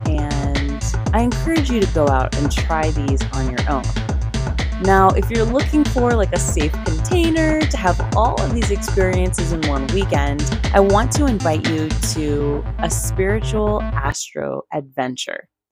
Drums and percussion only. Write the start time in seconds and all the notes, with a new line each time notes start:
0.06 kick, closed hi-hat
0.18 cross-stick, closed hi-hat
0.31 snare, open hi-hat
0.43 kick, closed hi-hat
0.56 kick, cross-stick, clap, closed hi-hat
0.69 closed hi-hat
0.81 open hi-hat
0.94 cross-stick, closed hi-hat
1.06 kick, closed hi-hat
1.19 closed hi-hat
1.32 cross-stick, snare, open hi-hat
1.57 kick, clap, closed hi-hat
1.69 cross-stick, closed hi-hat
1.82 snare, open hi-hat
1.95 closed hi-hat
2.07 kick, cross-stick, closed hi-hat
2.20 closed hi-hat
2.32 snare, open hi-hat
2.45 kick, cross-stick, closed hi-hat
2.58 kick, clap, closed hi-hat
2.70 closed hi-hat
2.83 cross-stick, open hi-hat
2.96 closed hi-hat
3.08 kick, closed hi-hat
3.21 cross-stick, snare, clap, closed hi-hat
3.33 open hi-hat
3.58 kick, cross-stick, clap, closed hi-hat
3.71 closed hi-hat
3.84 open hi-hat
3.96 cross-stick, snare
4.09 kick, cross-stick, closed hi-hat
4.21 closed hi-hat
4.34 snare, open hi-hat
4.47 kick, cross-stick, closed hi-hat
4.59 kick, clap, closed hi-hat
4.72 closed hi-hat
4.85 cross-stick, open hi-hat
4.97 closed hi-hat
5.10 kick, closed hi-hat
5.22 cross-stick, closed hi-hat
5.35 snare, open hi-hat
5.48 closed hi-hat
5.60 kick, cross-stick, clap, closed hi-hat
5.73 closed hi-hat
5.85 snare, open hi-hat
5.98 cross-stick, closed hi-hat
6.11 kick, closed hi-hat
6.23 closed hi-hat
6.36 cross-stick, snare, open hi-hat
6.48 kick, closed hi-hat
6.61 kick, clap, closed hi-hat
6.74 cross-stick, closed hi-hat
6.86 cross-stick, open hi-hat
7.11 kick, cross-stick, closed hi-hat
7.24 snare, clap, closed hi-hat
7.37 open hi-hat
7.49 cross-stick, closed hi-hat
7.62 kick, clap, closed hi-hat
7.74 closed hi-hat
7.87 cross-stick, open hi-hat
8.00 cross-stick, closed hi-hat
8.12 kick, closed hi-hat
8.25 cross-stick, closed hi-hat
8.37 snare, open hi-hat
8.50 kick, closed hi-hat
8.63 kick, cross-stick, clap, closed hi-hat
8.75 closed hi-hat
8.88 cross-stick, open hi-hat
9.01 cross-stick, closed hi-hat
9.13 kick, closed hi-hat
9.26 closed hi-hat
9.38 cross-stick, snare, open hi-hat
9.51 closed hi-hat
9.63 kick, clap, closed hi-hat
9.76 cross-stick, closed hi-hat
9.89 snare, open hi-hat
10.01 cross-stick, closed hi-hat
10.14 kick, cross-stick, closed hi-hat
10.27 closed hi-hat
10.39 snare, open hi-hat
10.52 kick, cross-stick, snare
10.64 kick, clap, closed hi-hat
10.77 closed hi-hat
10.90 cross-stick, open hi-hat
11.02 closed hi-hat
11.15 kick, snare, closed hi-hat
11.28 snare, closed hi-hat
11.40 open hi-hat
11.53 closed hi-hat
11.65 snare, clap, closed hi-hat
11.78 closed hi-hat
11.90 snare, open hi-hat
12.03 snare, closed hi-hat
12.16 cross-stick
12.54 cross-stick
12.66 closed hi-hat
12.91 cross-stick
13.04 closed hi-hat
13.16 closed hi-hat
13.29 cross-stick
13.54 closed hi-hat
13.67 cross-stick, closed hi-hat
14.05 cross-stick, closed hi-hat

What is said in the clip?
and I encourage you to go out and try these on your own. Now, if you're looking for like a safe container to have all of these experiences in one weekend, I want to invite you to a spiritual astro adventure.